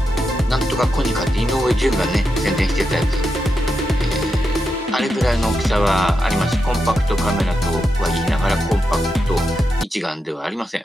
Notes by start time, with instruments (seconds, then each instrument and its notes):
Already playing: analog synth pad C3 G3 B3, riser
0.06 supersaw synth A4, synth arpeggio sound B4, closed hi-hat, tambourine
0.17 analog synth bass A1, synth arpeggio sound E4, supersaw synth A4, snare, open hi-hat, tambourine
0.28 synth arpeggio sound C5, supersaw synth C5 A5, closed hi-hat, tambourine
0.39 synth arpeggio sound E4, supersaw synth A4, kick, snare, closed hi-hat, tambourine
0.50 supersaw synth A4, synth arpeggio sound E5, closed hi-hat, mid tom, tambourine
0.61 analog synth bass A1, synth arpeggio sound E4, supersaw synth C5 A5, snare, open hi-hat, tambourine
0.72 supersaw synth A4, synth arpeggio sound B4, closed hi-hat, tambourine
0.83 synth arpeggio sound E4, supersaw synth C5 A5, kick, snare, closed hi-hat, tambourine
0.94 supersaw synth A4, synth arpeggio sound B4, closed hi-hat, tambourine
1.05 analog synth bass A1, synth arpeggio sound E4, supersaw synth A4, snare, open hi-hat, tambourine
1.16 supersaw synth C5 A5, synth arpeggio sound C5, closed hi-hat, tambourine
1.27 synth arpeggio sound E4, supersaw synth A4, kick, snare, closed hi-hat, tambourine
1.38 supersaw synth A4, synth arpeggio sound E5, closed hi-hat, mid tom, tambourine
1.49 analog synth bass A1, synth arpeggio sound E4, supersaw synth C5 A5, snare, open hi-hat, tambourine
1.60 supersaw synth A4, synth arpeggio sound B4, closed hi-hat, tambourine
1.71 analog synth pad D3 D4 E4 A4, synth arpeggio sound E4, supersaw synth C5 A5, kick, snare, closed hi-hat, tambourine
1.82 supersaw synth A4, synth arpeggio sound B4, snare, closed hi-hat, tambourine
1.92 analog synth bass D2, synth arpeggio sound E4, supersaw synth A4, snare, open hi-hat, tambourine
2.03 supersaw synth C5 A5, synth arpeggio sound C5, snare, closed hi-hat, tambourine
2.14 synth arpeggio sound E4, supersaw synth C5 A5, kick, snare, closed hi-hat, tambourine
2.25 supersaw synth A4, synth arpeggio sound B4, snare, closed hi-hat, mid tom, tambourine
2.36 analog synth bass D2, synth arpeggio sound E4, supersaw synth A4, snare, open hi-hat, tambourine
2.47 supersaw synth C5 A5, synth arpeggio sound C5, snare, closed hi-hat, tambourine
2.58 synth arpeggio sound E4, supersaw synth C5 A5, kick, snare, closed hi-hat, tambourine
2.69 supersaw synth A4, synth arpeggio sound B4, snare, closed hi-hat, tambourine
2.80 analog synth bass D2, synth arpeggio sound E4, supersaw synth A4, snare, open hi-hat, tambourine
2.91 synth arpeggio sound C5, supersaw synth C5 A5, snare, closed hi-hat, mid tom, tambourine
3.02 synth arpeggio sound E4, supersaw synth C5 A5, kick, snare, closed hi-hat, tambourine
3.13 supersaw synth A4, synth arpeggio sound B4, snare, closed hi-hat, tambourine
3.24 analog synth bass D2, synth arpeggio sound E4, supersaw synth A4, snare, open hi-hat, tambourine
3.35 supersaw synth C5 A5, synth arpeggio sound C5, snare, closed hi-hat, tambourine
3.46 synth arpeggio sound E4, supersaw synth C5 A5, kick, snare, closed hi-hat, tambourine
3.57 supersaw synth A4, synth arpeggio sound B4, snare, closed hi-hat, tambourine
3.68 analog synth bass D2, synth arpeggio sound E4, supersaw synth C5 A5, snare, open hi-hat, tambourine
3.79 supersaw synth A4, synth arpeggio sound B4, snare, closed hi-hat, tambourine
3.89 synth arpeggio sound E4, supersaw synth C5 A5, kick, snare, closed hi-hat, tambourine
4.00 supersaw synth A4, synth arpeggio sound B4, snare, closed hi-hat, mid tom, tambourine
4.11 analog synth bass D2, synth arpeggio sound E4, supersaw synth C5 A5, snare, open hi-hat, tambourine
4.22 supersaw synth A4, synth arpeggio sound B4, snare, closed hi-hat, tambourine
4.33 synth arpeggio sound E4, supersaw synth C5 A5, kick, snare, closed hi-hat, tambourine, swell
4.44 supersaw synth A4, synth arpeggio sound B4, snare, closed hi-hat, tambourine
4.55 analog synth bass D2, synth arpeggio sound E4, supersaw synth C5 A5, snare, open hi-hat, tambourine
4.66 supersaw synth A4, synth arpeggio sound B4, snare, closed hi-hat, tambourine
4.88 snare
4.99 snare
5.10 snare
5.21 analog synth pad E3 E4 G4 B4, supersaw synth G4 E5, kick, closed hi-hat, crash, tambourine, sub drop
5.32 supersaw synth E4, closed hi-hat
5.43 analog synth bass E2, supersaw synth E4, open hi-hat, tambourine
5.54 supersaw synth G4 E5, closed hi-hat, tambourine
5.65 supersaw synth E4, kick, snare, closed hi-hat, tambourine
5.76 supersaw synth E4, closed hi-hat, mid tom
5.87 analog synth bass E2, supersaw synth G4 E5, open hi-hat, tambourine
5.98 supersaw synth E4, closed hi-hat, tambourine
6.09 supersaw synth E4, kick, closed hi-hat, tambourine
6.20 supersaw synth D5 F#5, closed hi-hat
6.30 analog synth bass E2, open hi-hat, tambourine
6.41 closed hi-hat, mid tom, tambourine
6.52 kick, snare, closed hi-hat, tambourine
6.63 closed hi-hat
6.74 analog synth bass E2, open hi-hat, tambourine
6.85 closed hi-hat, tambourine
6.96 supersaw synth E5 G5, kick, closed hi-hat, tambourine
7.07 supersaw synth B4, closed hi-hat
7.18 analog synth bass E2, supersaw synth B4, snare, open hi-hat, tambourine
7.29 supersaw synth E5 G5, closed hi-hat, tambourine
7.40 supersaw synth B4, kick, snare, closed hi-hat, tambourine
7.51 supersaw synth B4, closed hi-hat, mid tom
7.62 analog synth bass E2, supersaw synth E5 G5, open hi-hat, tambourine
7.73 supersaw synth B4, closed hi-hat, tambourine
7.84 supersaw synth B4, kick, closed hi-hat, tambourine
7.95 supersaw synth F#5 A5, closed hi-hat
8.06 analog synth bass E2, open hi-hat, tambourine
8.17 closed hi-hat, tambourine
8.28 kick, snare, closed hi-hat, tambourine
8.39 closed hi-hat, mid tom
8.49 analog synth bass E2, open hi-hat, tambourine
8.61 closed hi-hat, tambourine
8.71 supersaw synth E5 G5, kick, closed hi-hat, tambourine
8.82 supersaw synth B4, closed hi-hat
8.93 analog synth bass E2, supersaw synth B4, open hi-hat, tambourine
9.04 supersaw synth E5 G5, closed hi-hat, tambourine
9.15 supersaw synth B4, kick, snare, closed hi-hat, tambourine
9.26 supersaw synth B4, closed hi-hat, mid tom
9.37 analog synth bass E2, supersaw synth E5 G5, open hi-hat, tambourine
9.48 supersaw synth B4, closed hi-hat, tambourine
9.59 supersaw synth B4, kick, closed hi-hat, tambourine
9.70 supersaw synth F#5 A5, closed hi-hat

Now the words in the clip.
なんとかコニカって井上淳がね、宣伝してたやつ。えー、あれぐらいの大きさはあります。コンパクトカメラとは言いながら、コンパクト一眼ではありません。